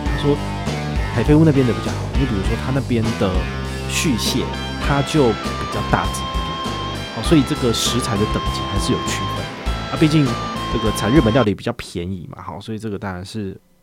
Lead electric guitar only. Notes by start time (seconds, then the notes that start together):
4.54 G5
4.82 E5
5.43 D5
5.74 C5
6.94 G5
7.25 E5
7.86 D5
8.16 C5
9.37 G5
9.67 E5
10.27 D5
10.56 C5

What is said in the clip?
他说凯菲屋那边的比较好，因为比如说他那边的续蟹，它就比较大只一点。好，所以这个食材的等级还是有区分的啊。毕竟这个产日本料理比较便宜嘛，好，所以这个当然是